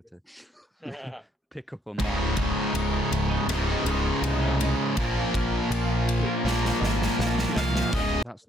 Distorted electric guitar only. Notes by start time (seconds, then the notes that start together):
1.99 C#2 G#2 C#3
3.48 C#2 G#2 C#3
4.97 A#2 F3 A#3
6.45 A#2 F3 A#3
7.93 C#2 G#2 C#3